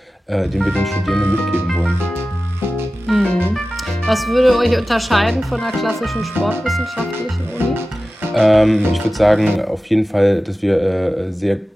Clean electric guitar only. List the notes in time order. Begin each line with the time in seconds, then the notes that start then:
0.61 A#4
0.75 C5
0.92 C5
1.08 D#5
1.38 D#5
1.69 C5
1.85 A#4
2.00 G#4
3.09 A#4
3.25 C5
3.40 C5
3.56 D5
3.71 A#4
3.86 C5
4.03 D5
5.58 C5
5.73 C5
6.03 D#5
6.66 F5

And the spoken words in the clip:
den wir den Studierenden mitgeben wollen. Mhm. Was würde euch unterscheiden von einer klassischen sportwissenschaftlichen Uni? Ähm, ich würde sagen, auf jeden Fall, dass wir äh, sehr